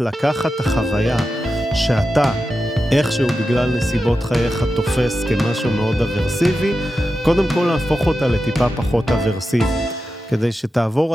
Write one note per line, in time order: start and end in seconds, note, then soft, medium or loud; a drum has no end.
0.14 0.66 A4 medium
0.66 0.84 A1 loud
0.66 4.83 C4 medium
0.66 4.83 E4 medium
0.66 4.83 A4 medium
0.66 1.07 C5 medium
0.66 kick loud
0.92 1.20 A1 loud
1.06 1.45 D5 medium
1.19 snare loud
1.45 1.63 A1 loud
1.45 1.97 E5 loud
1.71 1.90 A1 loud
1.71 kick medium
1.98 2.16 A1 medium
1.98 2.47 E5 loud
1.98 kick medium
2.24 2.42 A1 medium
2.24 snare loud
2.50 2.69 A1 loud
2.50 3.04 D5 loud
2.77 2.95 A1 loud
2.77 kick loud
3.03 3.31 A1 medium
3.03 4.04 C5 medium
3.29 snare loud
3.56 3.74 A1 loud
3.82 4.00 A1 loud
3.82 kick medium
4.08 4.27 A1 loud
4.08 kick medium
4.34 4.53 A1 medium
4.34 4.87 A4 medium
4.34 snare loud
4.61 4.79 A1 loud
4.61 kick medium
4.87 5.05 G1 loud
4.87 9.04 B2 medium
4.87 9.04 D4 medium
4.87 9.04 G4 medium
4.87 5.26 B4 loud
4.87 kick loud
5.13 5.41 G1 medium
5.27 5.57 C5 loud
5.40 snare loud
5.59 5.66 C5 medium
5.66 5.84 G1 medium
5.66 8.51 B4 medium
5.92 6.11 G1 loud
5.92 kick medium
6.19 6.37 G1 loud
6.19 kick medium
6.45 6.63 G1 medium
6.45 snare loud
6.71 6.90 G1 loud
6.98 7.16 G1 loud
6.98 kick loud
7.24 7.52 G1 medium
7.50 snare loud
7.77 7.95 G1 loud
8.03 8.21 G1 loud
8.03 kick medium
8.29 8.48 G1 loud
8.29 kick medium
8.56 8.74 G1 loud
8.56 snare loud
8.82 9.00 G1 loud
8.82 kick medium
9.08 9.23 A1 loud
9.08 9.23 C4 medium
9.08 9.23 E4 medium
9.08 9.23 A4 medium
9.08 9.23 E5 medium
9.08 kick loud
9.08 snare medium
9.61 9.85 A1 loud
9.61 9.85 C4 medium
9.61 9.85 E4 medium
9.61 9.85 A4 medium
9.61 9.85 E5 medium
9.61 kick loud
9.61 crash medium